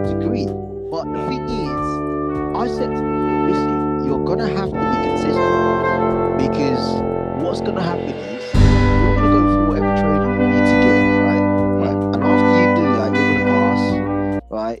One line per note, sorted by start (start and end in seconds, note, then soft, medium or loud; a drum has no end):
0.00 0.65 G2 medium
0.00 0.65 D3 medium
0.00 0.65 G3 medium
0.00 0.36 G4 medium
0.06 0.35 E4 medium
0.38 0.67 F#4 medium
0.69 0.98 G4 medium
1.01 4.68 D2 medium
1.01 4.68 D3 medium
1.01 4.68 A3 medium
1.01 5.29 D4 medium
1.01 4.68 F#4 medium
1.01 1.62 A4 medium
1.65 2.24 D5 medium
2.28 2.71 F#4 medium
2.74 2.87 A4 medium
2.88 4.37 A4 loud
4.71 8.18 F1 medium
4.71 8.19 A2 medium
4.71 8.19 A3 loud
4.71 7.13 F4 medium
4.71 5.29 A4 loud
5.32 7.17 C4 medium
5.32 5.76 C5 loud
5.80 5.95 C5 loud
5.97 6.56 A4 medium
6.59 7.85 A4 medium
7.24 7.39 F4 medium
7.55 7.70 G4 medium
7.89 8.20 A4 medium
8.21 8.54 B4 medium
8.53 9.43 G2 loud
8.53 14.39 G2 medium
8.53 9.11 G3 medium
8.53 9.12 B3 medium
8.53 9.12 D4 medium
8.53 9.11 B4 loud
8.53 concert bass drum medium
8.53 crash medium
9.13 9.72 G3 medium
9.13 9.72 D4 medium
9.13 9.74 D4 medium
9.13 9.73 D5 loud
9.75 10.33 G3 medium
9.75 10.20 G3 medium
9.75 10.34 D4 medium
9.75 10.20 G4 loud
10.23 10.30 B3 medium
10.23 10.37 B4 loud
10.38 12.17 G3 medium
10.38 11.87 B3 loud
10.38 12.17 D4 loud
10.38 11.87 B4 loud
12.20 12.77 G3 medium
12.20 12.78 B3 loud
12.20 12.77 D4 medium
12.20 12.77 B4 loud
12.79 13.37 G3 medium
12.79 13.37 D4 medium
12.79 13.12 D4 loud
12.79 12.94 D5 loud
13.11 13.39 B3 medium
13.11 13.40 B4 loud
13.40 14.00 G3 medium
13.40 13.84 B3 loud
13.40 13.99 D4 medium
13.40 13.86 B4 loud
13.87 13.94 F#3 medium
13.87 14.04 F#4 medium
14.02 14.39 G3 medium
14.02 14.39 D4 medium
14.02 14.39 G4 medium